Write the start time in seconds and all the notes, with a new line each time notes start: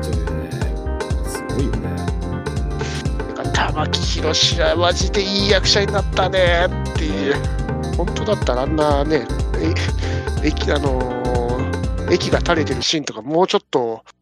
Already playing: D#2 G3 C4 D#4 F4 G4 C5
0.03 tambourine
0.13 C4, kick, closed hi-hat, tambourine, low conga
0.27 C4 D#4 G4 A#4 C5, cross-stick, closed hi-hat, tambourine, muted conga
0.51 F4, tambourine, high conga
0.61 G3 C4 D#4 G4 A#4 D#5, kick, cross-stick, closed hi-hat, tambourine
0.76 tambourine, muted conga
0.86 C2 D#4
1.00 C5, cross-stick, closed hi-hat, tambourine
1.10 D2 C4 D4 F4 A4 C5, kick, closed hi-hat, tambourine, muted conga, high conga
1.24 G4, tambourine, low conga
1.35 C5, cross-stick
1.49 A1 C4 D4 F4 A4 C5, tambourine, muted conga, high conga
1.59 C4, kick, closed hi-hat, tambourine
1.73 G4, cross-stick, closed hi-hat, tambourine, high conga, low conga
1.84 F2 C4 D4 F4 A4 C5, muted conga, high conga
1.97 F4, tambourine
2.08 G3, kick, cross-stick, closed hi-hat, tambourine
2.21 C4 D4 F4 A4 C5, closed hi-hat, tambourine, muted conga
2.32 D4, high conga
2.46 D2 C5, cross-stick, tambourine
2.56 C4 D4 F4 A4 F5, kick, closed hi-hat, tambourine
2.71 G4, tambourine, muted conga
2.81 C5, cross-stick, high conga
2.95 closed hi-hat, tambourine
3.05 D2 C4 D4 F4 A4 C5, kick, closed hi-hat, tambourine, muted conga, high conga
3.20 G4, cross-stick, tambourine, low conga
3.44 A1 C4 D4 F4 A4 C5, closed hi-hat, tambourine, muted conga, high conga
3.54 G3, kick, cross-stick, closed hi-hat
3.68 closed hi-hat, tambourine, high conga, low conga
3.78 F2 C4 D4 F4 A4 C5, muted conga, high conga
3.93 C5, cross-stick, tambourine
4.03 kick, closed hi-hat, tambourine, low conga
4.17 C4 D4 F4 G4 A4 C5, closed hi-hat, tambourine, muted conga
4.27 C5, cross-stick
4.42 tambourine, high conga
4.52 C2 C4 D4 F4 A4 F5, kick, closed hi-hat, tambourine
4.66 G4, cross-stick, tambourine, muted conga
4.76 G2
4.90 D2 F4, closed hi-hat, tambourine
5.00 C2 G3 C4 D#4 G4 A#4 C5, kick, closed hi-hat, muted conga, high conga
5.15 cross-stick, tambourine, low conga
5.25 D#4
5.39 G1 C4 D#4 G4 A#4 C5, tambourine, muted conga, high conga
5.49 kick, cross-stick, closed hi-hat, tambourine
5.63 G4, closed hi-hat, tambourine, high conga, low conga
5.73 D#2 C4 D#4 G4 A#4 C5, mid tom, muted conga, high conga
5.88 cross-stick, tambourine
5.98 C4, kick, closed hi-hat, tambourine
6.12 C4 D#4 G4 A#4 C5, closed hi-hat, tambourine, muted conga
6.22 cross-stick, high conga
6.36 C2 F4, tambourine
6.46 G3 C4 D#4 G4 A#4 D#5, kick, closed hi-hat, tambourine
6.61 cross-stick, tambourine, muted conga
6.71 D#4, high conga
6.85 C5, closed hi-hat, tambourine
6.94 C2 C4 D#4 G4 A#4 C5, kick, cross-stick, closed hi-hat, tambourine, muted conga, high conga
7.10 G4, tambourine, low conga
7.20 C5
7.34 G1 C4 D#4 G4 A#4 C5, cross-stick, tambourine, muted conga
7.44 C4, kick, closed hi-hat, tambourine
7.58 G4, closed hi-hat, tambourine, high conga, low conga
7.68 D#2 C4 D#4 G4 A#4 C5, cross-stick, muted conga, high conga
7.83 F4, tambourine
7.93 G3, kick, closed hi-hat, tambourine, low conga
8.07 C4 D#4 G4 A#4 C5, cross-stick, closed hi-hat, tambourine, muted conga
8.17 D#4, mid tom
8.32 C5, tambourine, high conga
8.42 C4 D#4 G4 A#4 D#5, kick, cross-stick, closed hi-hat, tambourine
8.55 G4, tambourine, muted conga
8.66 C2 C5, mid tom, high conga
8.81 cross-stick, closed hi-hat, tambourine
8.90 D2 C4 D4 F4 A4 C5, kick, closed hi-hat, muted conga, high conga
9.05 G4, tambourine, low conga
9.15 cross-stick
9.29 A1 C4 D4 F4 A4 C5, tambourine, muted conga, high conga
9.39 G3, kick, closed hi-hat, tambourine
9.53 cross-stick, closed hi-hat, tambourine, high conga, low conga
9.63 F2 C4 D4 F4 A4 C5, mid tom, muted conga, high conga
9.78 C5, tambourine
9.88 kick, cross-stick, closed hi-hat, tambourine
10.02 C4 D4 F4 G4 A4 C5, closed hi-hat, tambourine, muted conga
10.13 C5, high conga
10.27 D2, cross-stick, tambourine
10.37 C4 D4 F4 A4 F5, kick, closed hi-hat, tambourine
10.51 G4, tambourine, muted conga
10.61 cross-stick, high conga
10.76 F4, closed hi-hat, tambourine
10.86 D2 G3 C4 D4 F4 A4 C5, kick, closed hi-hat, tambourine, muted conga, high conga
11.00 cross-stick, closed hi-hat, tambourine, low conga
11.10 D4
11.24 A1 C4 D4 F4 A4 C5, closed hi-hat, tambourine, muted conga, high conga
11.35 kick, cross-stick, closed hi-hat, tambourine
11.48 G4, closed hi-hat, tambourine, high conga, low conga
11.59 F2 C4 D4 F4 A4 C5, muted conga, high conga
11.73 cross-stick, closed hi-hat, tambourine
11.83 C4, kick, closed hi-hat, tambourine, low conga
11.97 C4 D4 F4 G4 A4 C5, closed hi-hat, tambourine, muted conga
12.08 G3 C4 D4 F4 A4 C5, cross-stick, mid tom
12.22 C4 D4 F4 G4 A4 C5, tambourine, high conga
12.32 C2 G4, kick, snare, closed hi-hat, tambourine
12.46 C4 D4 F4 A4 C5, closed hi-hat, high tom, tambourine, muted conga
12.57 G2 G4, mid tom
12.71 D2 G3, closed hi-hat, mid tom, tambourine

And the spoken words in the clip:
というね、これなんかすごいよね。うんてか、玉木宏はマジでいい役者になったねっていう。ね本当だったらあんなね、え、駅、あのー駅が垂れてるシーンとかもうちょっと